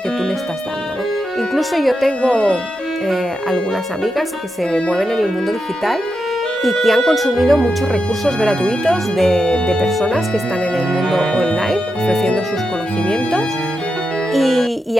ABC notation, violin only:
X:1
M:12/8
L:1/16
Q:3/8=65
K:E
V:1 name="Violin"
d6 c3 B c d e6 c6- | c6 e3 d c B6- B d c d e f g | g12 f6 e6 | d6 f2 e2 f2 g6 f2 e2 g2 |]